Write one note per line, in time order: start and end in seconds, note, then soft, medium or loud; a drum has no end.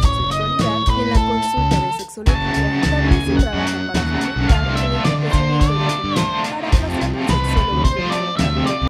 0.02 0.19 A1 loud
0.02 0.30 C#5 medium
0.02 kick loud
0.02 closed hi-hat medium
0.18 0.49 F#1 medium
0.31 0.60 D#5 medium
0.31 closed hi-hat medium
0.59 0.80 A2 medium
0.59 0.89 C#5 medium
0.59 snare loud
0.59 closed hi-hat medium
0.86 1.40 A2 medium
0.86 1.16 B4 medium
0.86 kick medium
0.86 closed hi-hat medium
1.15 1.95 A4 medium
1.15 kick medium
1.15 closed hi-hat medium
1.42 closed hi-hat medium
1.57 1.78 C#2 medium
1.71 snare loud
1.71 closed hi-hat medium
1.99 closed hi-hat medium
2.26 2.48 F#1 medium
2.26 2.81 F#2 medium
2.26 2.81 C#3 medium
2.26 2.68 F#3 medium
2.26 2.68 A3 medium
2.26 2.67 C#4 medium
2.26 2.66 F#4 medium
2.26 2.81 A5 loud
2.26 kick loud
2.26 closed hi-hat medium
2.54 2.66 C#2 medium
2.54 closed hi-hat medium
2.67 2.82 F#3 medium
2.67 2.83 A3 medium
2.67 2.83 C#4 medium
2.67 2.83 F#4 medium
2.82 3.15 C#2 medium
2.82 3.38 F#2 medium
2.82 3.37 C#3 medium
2.82 3.09 F#3 medium
2.82 3.11 A3 medium
2.82 3.10 C#4 medium
2.82 3.11 F#4 medium
2.82 3.08 A5 loud
2.82 snare medium
2.82 closed hi-hat medium
3.08 3.24 F#3 medium
3.08 3.25 A3 medium
3.08 3.24 C#4 medium
3.08 3.23 F#4 medium
3.08 3.37 G#5 loud
3.08 kick medium
3.08 closed hi-hat medium
3.24 3.35 D#2 medium
3.24 muted overdriven electric guitar stroke soft
3.37 4.52 F#5 medium
3.37 kick medium
3.37 closed hi-hat medium
3.53 3.84 F#2 medium
3.53 3.65 F#3 soft
3.53 3.67 A3 medium
3.53 3.67 C#4 medium
3.53 3.67 F#4 medium
3.66 3.80 F#3 medium
3.66 3.81 A3 medium
3.66 3.79 C#4 medium
3.66 3.79 F#4 medium
3.66 closed hi-hat medium
3.80 muted overdriven electric guitar stroke soft
3.94 4.15 D#2 medium
3.94 4.48 F#2 medium
3.94 4.48 C#3 medium
3.94 4.21 F#3 medium
3.94 4.23 A3 medium
3.94 4.23 C#4 medium
3.94 4.24 F#4 loud
3.94 snare loud
3.94 closed hi-hat medium
4.21 4.48 F#3 medium
4.21 4.50 A3 medium
4.21 4.48 C#4 medium
4.21 closed hi-hat medium
4.25 4.49 F#4 medium
4.36 4.46 B1 medium
4.48 4.64 D2 loud
4.48 5.02 D3 medium
4.48 4.93 A3 medium
4.48 4.92 D4 medium
4.48 4.75 F5 medium
4.48 kick loud
4.48 closed hi-hat medium
4.52 4.91 F4 medium
4.64 4.95 C2 medium
4.76 5.04 E5 medium
4.76 closed hi-hat medium
4.92 5.05 A3 medium
4.92 5.04 D4 medium
4.92 5.05 F4 medium
5.04 5.32 D3 medium
5.04 5.25 D3 medium
5.04 5.33 A3 medium
5.04 5.32 D4 loud
5.04 5.34 F4 loud
5.04 5.12 D5 medium
5.04 snare loud
5.04 closed hi-hat medium
5.31 5.74 D3 medium
5.31 5.86 D3 medium
5.31 5.47 A3 medium
5.31 5.46 D4 medium
5.31 5.46 F4 medium
5.31 5.60 C5 medium
5.31 kick medium
5.31 closed hi-hat medium
5.47 muted overdriven electric guitar stroke soft
5.60 6.18 D5 medium
5.60 kick medium
5.60 closed hi-hat medium
5.75 5.88 A3 soft
5.75 5.88 D4 medium
5.75 5.88 F4 medium
5.88 6.15 D3 medium
5.88 6.02 A3 medium
5.88 6.00 D4 medium
5.88 6.00 F4 medium
5.88 closed hi-hat medium
6.01 6.24 G2 medium
6.01 muted overdriven electric guitar stroke soft
6.16 6.44 D3 medium
6.16 6.45 A3 medium
6.16 6.45 D4 loud
6.16 6.46 F4 medium
6.16 6.39 C5 medium
6.16 snare loud
6.16 closed hi-hat medium
6.44 6.71 D3 medium
6.44 6.72 A3 medium
6.44 6.71 D4 medium
6.44 6.71 F4 medium
6.44 closed hi-hat medium
6.71 7.25 F2 medium
6.71 6.94 F2 loud
6.71 7.26 C3 medium
6.71 7.14 F3 medium
6.71 7.15 A3 loud
6.71 7.14 C4 medium
6.71 7.13 F4 loud
6.71 kick loud
6.71 closed hi-hat medium
7.01 7.11 C2 medium
7.01 closed hi-hat medium
7.14 7.27 F3 medium
7.14 7.27 A3 medium
7.14 7.27 C4 medium
7.14 7.27 F4 medium
7.27 7.60 C2 medium
7.27 7.82 F2 medium
7.27 7.83 C3 medium
7.27 7.55 F3 medium
7.27 7.56 A3 loud
7.27 7.56 C4 medium
7.27 7.57 F4 loud
7.27 7.84 B4 medium
7.27 snare loud
7.27 closed hi-hat medium
7.56 7.70 F3 medium
7.56 7.70 A3 medium
7.56 7.70 C4 medium
7.56 7.69 F4 medium
7.56 kick medium
7.56 closed hi-hat soft
7.70 7.82 D2 medium
7.70 muted overdriven electric guitar stroke soft
7.84 8.12 C5 medium
7.84 kick medium
7.84 closed hi-hat medium
7.97 8.30 F3 medium
7.97 8.11 F3 medium
7.97 8.12 A3 medium
7.97 8.12 C4 medium
7.97 8.13 F4 medium
8.10 8.27 F3 medium
8.10 8.28 A3 medium
8.10 8.27 C4 medium
8.10 8.36 D5 medium
8.10 closed hi-hat medium
8.15 8.26 F4 medium
8.28 muted overdriven electric guitar stroke soft
8.37 8.60 D2 medium
8.37 8.88 F2 medium
8.37 8.88 C3 medium
8.37 8.66 E5 loud
8.37 snare loud
8.37 closed hi-hat medium
8.41 8.68 F3 medium
8.41 8.70 A3 medium
8.41 8.70 C4 loud
8.41 8.70 F4 medium
8.66 8.88 F3 medium
8.66 8.88 D5 medium
8.66 closed hi-hat medium
8.70 8.88 A3 medium
8.70 8.88 C4 medium
8.70 8.88 F4 medium
8.81 8.88 C2 medium